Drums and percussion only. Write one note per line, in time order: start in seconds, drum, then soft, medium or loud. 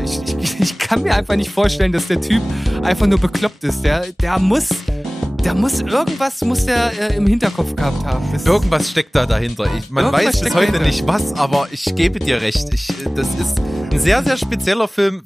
0.11 closed hi-hat soft
0.28 closed hi-hat medium
0.45 snare soft
0.45 closed hi-hat medium
0.62 snare loud
0.62 closed hi-hat medium
0.96 closed hi-hat medium
1.13 kick medium
1.13 closed hi-hat soft
1.30 closed hi-hat medium
1.47 snare soft
1.47 closed hi-hat soft
1.64 kick medium
1.64 closed hi-hat medium
1.81 kick medium
1.81 closed hi-hat soft
1.98 snare loud
1.98 closed hi-hat medium
2.32 open hi-hat medium
2.50 closed hi-hat medium
2.66 kick loud
2.66 closed hi-hat medium
2.83 closed hi-hat soft
3.00 kick medium
3.00 closed hi-hat medium
3.17 kick medium
3.17 snare soft
3.17 closed hi-hat medium
3.34 snare loud
3.34 closed hi-hat medium
3.69 open hi-hat soft
3.86 kick medium
3.86 closed hi-hat medium
4.03 closed hi-hat medium
4.19 kick medium
4.19 snare soft
4.37 closed hi-hat medium
4.54 closed hi-hat soft
4.71 snare loud
4.71 closed hi-hat loud
4.88 kick medium
4.88 closed hi-hat soft
5.04 open hi-hat medium
5.23 closed hi-hat medium
5.39 kick loud
5.39 closed hi-hat medium
5.73 closed hi-hat medium
5.90 snare soft
5.90 closed hi-hat medium
6.07 snare loud
6.07 closed hi-hat loud
6.42 closed hi-hat medium
6.58 kick medium
6.58 closed hi-hat soft
6.76 closed hi-hat medium
6.93 snare soft
6.93 closed hi-hat soft
7.10 kick medium
7.10 closed hi-hat medium
7.27 kick medium
7.27 closed hi-hat soft
7.44 snare loud
7.44 closed hi-hat loud
7.61 closed hi-hat soft
7.78 open hi-hat medium
7.95 closed hi-hat medium
8.12 kick loud
8.12 closed hi-hat medium
8.45 kick medium
8.45 closed hi-hat medium
8.63 kick medium
8.63 snare soft
8.63 closed hi-hat medium
8.80 snare loud
8.80 closed hi-hat medium
9.14 open hi-hat soft
9.31 kick medium
9.31 closed hi-hat soft
9.48 closed hi-hat medium
9.65 kick medium
9.65 snare soft
9.65 closed hi-hat soft
9.82 closed hi-hat medium
10.00 closed hi-hat soft
10.17 snare loud
10.17 closed hi-hat medium
10.34 kick medium
10.50 open hi-hat medium
10.68 closed hi-hat medium
10.84 kick loud
10.84 closed hi-hat medium
11.02 closed hi-hat soft
11.18 closed hi-hat medium
11.35 snare soft
11.35 closed hi-hat soft
11.53 snare loud
11.53 closed hi-hat medium
11.70 closed hi-hat soft
11.87 closed hi-hat medium
12.04 kick medium
12.04 closed hi-hat soft
12.21 closed hi-hat medium
12.38 snare soft
12.55 kick loud
12.55 closed hi-hat medium
12.72 kick medium
12.72 closed hi-hat soft
12.90 snare loud
12.90 closed hi-hat loud
13.23 open hi-hat medium
13.41 closed hi-hat medium
13.57 kick loud
13.57 closed hi-hat medium
13.75 closed hi-hat soft
13.91 kick medium
13.91 closed hi-hat medium
14.08 kick medium
14.08 snare soft
14.08 closed hi-hat soft
14.26 snare loud
14.26 closed hi-hat medium
14.43 closed hi-hat soft
14.60 closed hi-hat medium